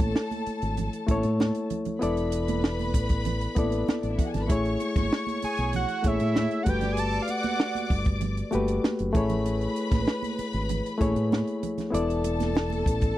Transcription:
Already playing: reed electric piano A3 E4 A4 C#5, string section A4 A5
0.00 fingered electric bass A1, kick, closed hi-hat, high conga
0.16 snare, muted conga
0.31 closed hi-hat, high conga
0.46 muted fingered electric bass stroke, closed hi-hat
0.62 fingered electric bass G#1, closed hi-hat
0.77 closed hi-hat, low conga
0.93 closed hi-hat
1.07 fingered electric bass A1, reed electric piano A3 E4 A4, kick, closed hi-hat, muted conga, high conga
1.11 reed electric piano C#5
1.23 fingered electric bass A2, closed hi-hat
1.40 snare, muted conga, high conga
1.55 closed hi-hat
1.70 closed hi-hat, low conga
1.85 closed hi-hat, low conga
1.99 fingered electric bass E1, reed electric piano B3 E4 A4 D5, string section B4 B5, closed hi-hat
2.17 closed hi-hat
2.32 closed hi-hat
2.48 closed hi-hat, high conga
2.64 snare, muted conga
2.79 closed hi-hat, high conga
2.94 fingered electric bass A1, kick, closed hi-hat, muted conga
3.09 kick, closed hi-hat
3.25 closed hi-hat, muted conga, low conga
3.41 closed hi-hat
3.55 fingered electric bass A1, reed electric piano B3 E4 A4 D5, kick, closed hi-hat, muted conga, high conga
3.72 closed hi-hat
3.88 muted fingered electric bass stroke, snare, muted conga, high conga
4.02 fingered electric bass A1, string section D4 D5, closed hi-hat
4.11 string section E4 E5
4.19 string section F#4 F#5, kick, closed hi-hat, muted conga, low conga
4.27 string section G#4 G#5
4.34 fingered electric bass G#1, string section A4 A5, snare, closed hi-hat, low conga
4.41 string section B4 B5
4.47 fingered electric bass A1, reed electric piano A3 E4 G#4, string section C#5 C#6, kick, closed hi-hat, muted conga
4.52 reed electric piano C#5
4.65 closed hi-hat
4.80 closed hi-hat, muted conga
4.96 fingered electric bass G#1, kick, snare, closed hi-hat, high conga
5.13 snare
5.27 closed hi-hat, high conga
5.42 analog synth lead G#5, muted fingered electric bass stroke, closed hi-hat, muted conga
5.57 fingered electric bass B1, closed hi-hat
5.73 analog synth lead F#5, closed hi-hat, low conga
5.89 closed hi-hat
6.03 fingered electric bass A1, reed electric piano A3 E4 G#4 C#5, kick, closed hi-hat, muted conga, high conga
6.07 analog synth lead E5
6.20 fingered electric bass A2, closed hi-hat
6.36 snare, muted conga, high conga
6.51 closed hi-hat
6.63 reed electric piano A3 F#4, string section D5 D6, analog synth lead F#5, kick, closed hi-hat
6.67 fingered electric bass G1, reed electric piano G4 B4, analog synth lead G5, muted conga, low conga
6.81 snare, closed hi-hat, low conga
6.92 analog synth lead G#5
6.97 analog synth lead A5, closed hi-hat, muted conga
7.13 closed hi-hat
7.22 analog synth lead F5
7.28 analog synth lead F#5, closed hi-hat, muted conga
7.43 closed hi-hat, high conga
7.60 snare, muted conga
7.75 closed hi-hat, high conga
7.90 fingered electric bass G1, kick, open hi-hat, muted conga
8.05 kick, closed hi-hat
8.21 closed hi-hat, muted conga, low conga
8.37 closed hi-hat
8.51 fingered electric bass G1, reed electric piano A3 F#4 G4 B4, closed hi-hat, muted conga, high conga
8.68 closed hi-hat
8.84 snare, high conga
8.99 fingered electric bass F#1, closed hi-hat
9.13 fingered electric bass A1, reed electric piano A3 E4 G#4 C#5, string section B4 B5, kick, closed hi-hat, muted conga, low conga
9.30 closed hi-hat, low conga
9.46 closed hi-hat, muted conga
9.61 closed hi-hat
9.76 closed hi-hat
9.92 fingered electric bass A1, kick, snare, closed hi-hat, high conga
10.07 snare, muted conga
10.23 closed hi-hat, high conga
10.39 muted fingered electric bass stroke, closed hi-hat, muted conga
10.53 fingered electric bass G#1, closed hi-hat
10.69 closed hi-hat, low conga
10.86 closed hi-hat
10.98 fingered electric bass A1, reed electric piano A3 E4 G#4 C#5, kick, closed hi-hat, muted conga, high conga
11.16 fingered electric bass A2, closed hi-hat
11.32 snare, high conga
11.47 closed hi-hat
11.63 closed hi-hat, muted conga, low conga
11.78 snare, closed hi-hat, low conga
11.90 fingered electric bass E1, reed electric piano B3 E4 A4, string section A4 A5, closed hi-hat
11.94 reed electric piano D5
12.10 closed hi-hat
12.24 closed hi-hat, muted conga
12.40 snare, closed hi-hat, high conga
12.55 snare, muted conga
12.70 closed hi-hat, high conga
12.86 fingered electric bass A1, kick, closed hi-hat, muted conga
13.01 kick, closed hi-hat

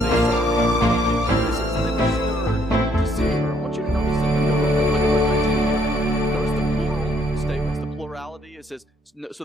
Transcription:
Already playing: sub bass A#1, trombone section D3 F3, analog synth pad A#3 D4 F4 D5, french horn section D4 A#4, violin section F6
0.10 double bass section A#1, tuba A#1, cello section A#2, violin section A#3 F4, synth arpeggio sound A#3, viola section A#3 D4, taiko
0.34 violin section D6
0.58 tuba A#1, double bass section A#1, cello section A#2, viola section A#3 D4, synth arpeggio sound D4, violin section F4 D5
0.81 double bass section A#1, tuba A#1, cello section A#2, synth arpeggio sound A#3, violin section A#3 F4, viola section A#3 D4, taiko
1.05 tuba A#1, double bass section A#1, cello section A#2, viola section A#3 D4, violin section D4 A#4, synth arpeggio sound A#4
1.28 sub bass A1, tuba A1, double bass section A1, cello section A2, trombone section E3 A3, synth arpeggio sound A3, viola section C4 E4, violin section C4 E4 F6, french horn section C4 C5, analog synth pad C4 E4 A4 C5, taiko
1.75 tuba A1, double bass section A1, cello section A2, viola section C4 E4, synth arpeggio sound E4, violin section A4 C5 E6, taiko mid
1.98 tuba A1, double bass section A1, cello section A2, synth arpeggio sound A3, viola section C4 E4, violin section C4 E4, taiko
2.47 tuba A1, double bass section A1, cello section A2, viola section C4 E4, synth arpeggio sound C4, violin section A4 C5, taiko low-mid
2.70 tuba A1, double bass section A1, cello section A2, synth arpeggio sound A3, viola section C4 E4, violin section C4 E4, taiko high
2.93 tuba A1, double bass section A1, cello section A2, viola section C4 E4, violin section E4 A4, synth arpeggio sound A4, taiko low
3.17 sub bass D1, tuba D2, double bass section D2, cello section D3, trombone section F#3 A3, viola section A3 F#4, analog synth pad A3 F#4 A4 D5, french horn section D4 A4, violin section A4 D5 D7, taiko
3.88 sub bass D1, tuba D2, double bass section D2, cello section D3, viola section A3 F#4, violin section A4 D5 D7, taiko

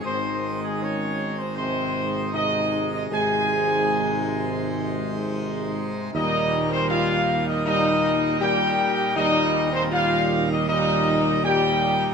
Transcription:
0.02 tuba G#1, pipe organ G#2 G#3 D#4 D#5, trombone section D#3 G#3, french horn section C4, trumpet section C5
0.62 french horn section G#3, trumpet section G#4
0.80 french horn section C#4, trumpet section C#5
1.38 french horn section C4, trumpet section C5
1.56 trombone section C3 G#3, french horn section C4, trumpet section C5
2.32 trombone section C3 G#3, french horn section D#4, trumpet section D#5
2.92 french horn section D#4, trumpet section D#5
3.11 tuba G#1, pipe organ G#2 G#3 D#4 C5, trombone section C3 G#3, french horn section G#4, trumpet section G#5
6.14 tuba D#2, pipe organ A#2 G3 D#4 A#4, trombone section A#2 G3, french horn section D#4, trumpet section D#5
6.71 french horn section C4, trumpet section C5
6.90 french horn section F4, trumpet section F5
7.47 french horn section D#4, trumpet section D#5
7.65 trombone section A#2 G3, french horn section D#4, trumpet section D#5
8.39 trombone section A#2 G3, french horn section G4, trumpet section G5
9.16 tuba D#2, trombone section A#2 G3, pipe organ A#2 G3 D#4 A#4, french horn section D#4, trumpet section D#5
9.72 french horn section C4, trumpet section C5
9.91 french horn section F4, trumpet section F5
10.49 french horn section D#4, trumpet section D#5
10.68 trombone section A#2 G3, french horn section D#4, trumpet section D#5
11.43 trombone section A#2 G3, french horn section G4, trumpet section G5

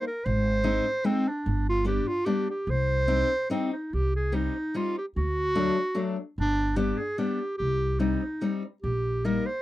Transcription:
0.07 clarinet A#4
0.25 upright bass G#1, clarinet C5
0.64 steel-string acoustic guitar G#3 C4 D#4
1.04 steel-string acoustic guitar G#3 C4 D#4, clarinet C4
1.28 clarinet D4
1.46 upright bass G1
1.69 clarinet F4
1.85 steel-string acoustic guitar G3 B3 D4, clarinet G4
2.08 clarinet F4
2.26 steel-string acoustic guitar G3 B3 D4, clarinet G4
2.50 clarinet G4
2.67 upright bass C2, clarinet C5
3.08 steel-string acoustic guitar G3 C4 D#4
3.50 steel-string acoustic guitar G3 C4 D#4, clarinet C4
3.73 clarinet D#4
3.93 upright bass C2, clarinet G4
4.16 clarinet G#4
4.32 steel-string acoustic guitar G3 C4 D#4, clarinet D#4
4.74 steel-string acoustic guitar G3 C4 D#4, clarinet F4
4.98 clarinet G4
5.16 upright bass D2, clarinet F#4
5.55 steel-string acoustic guitar F#3 A3 D4
5.95 steel-string acoustic guitar F#3 A3 D4
6.38 upright bass G1, clarinet D4
6.76 steel-string acoustic guitar G3 B3 D4, clarinet G4
6.97 clarinet G#4
7.18 steel-string acoustic guitar G3 B3 D4, clarinet G4
7.58 upright bass C2, clarinet G4
8.00 steel-string acoustic guitar G3 C4 D#4, clarinet D#4
8.41 steel-string acoustic guitar G3 C4 D#4
8.82 upright bass A#1, clarinet G4
9.25 steel-string acoustic guitar G3 A#3 D#4, clarinet A#4
9.46 clarinet C5

